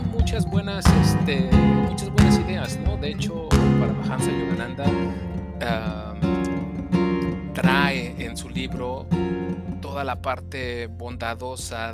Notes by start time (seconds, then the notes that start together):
0.01 G#2 D#3 F#3
0.19 kick
0.35 G#2 D#3 F#3
0.52 G#2 D#3 F#3
0.85 G#2 D#3 F#3 B3 D#4 G#4, kick, clap
1.18 G#2 D#3 F#3
1.35 G#2 D#3 F#3
1.51 C#3 G#3 B3 F4 G#4, kick
1.83 C#3 G#3
2.18 C#3 G#3 B3 F4 G#4, kick, clap
2.34 C#3 G#3
2.68 C#3 G#3
2.86 kick
3.02 C#3 G#3
3.19 C#3 G#3
3.51 C#3 G#3 B3 F4 G#4, kick, clap
3.85 C#3 G#3
4.01 C#3 G#3
4.18 F#3 C#4 F4 A#4
4.51 F#3 C#4
4.84 F#3 C#4 F4 A#4
5.02 F#3 C#4
5.34 F#3 C#4
5.69 F#3 C#4
5.86 F#3 C#4
6.22 F#3 C#4 F4 A#4
6.57 F#3
6.75 F#3 C#4
6.92 F#3 C#4 F4 A#4
7.28 F#3 C#4
7.63 F#3 C#4 F4 A#4
7.82 F#3 C#4
8.17 F#3 C#4
8.55 F#3 C#4
8.72 F#3
8.77 C#4
9.11 F#3 C#4 F4 A#4
9.49 F#3 C#4
9.68 F#3 C#4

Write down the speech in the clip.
muchas buenas, este, muchas buenas ideas, ¿no? De hecho, Paramahansa Yogananda trae en su libro toda la parte bondadosa